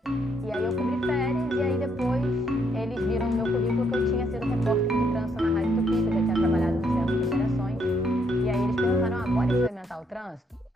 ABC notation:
X:1
M:5/4
L:1/8
Q:1/4=124
K:A
V:1 name="Flute"
z8 z2 | z8 z2 | z8 z2 | z8 z B |]
V:2 name="Marimba"
C2 F B, F B, F2 B, F | C2 F ^A, F A, F2 C G | B,2 E A, E A, E2 B, F | C2 F B, F B, F2 B, F |]
V:3 name="Double bass" clef=bass
B,,,2 F,,2 B,,,2 F,,2 B,,,2 | ^A,,,2 C,,2 A,,,2 C,,2 A,,,2 | A,,,2 E,,2 A,,,2 E,,2 A,,,2 | B,,,2 F,,2 B,,,2 F,,2 B,,,2 |]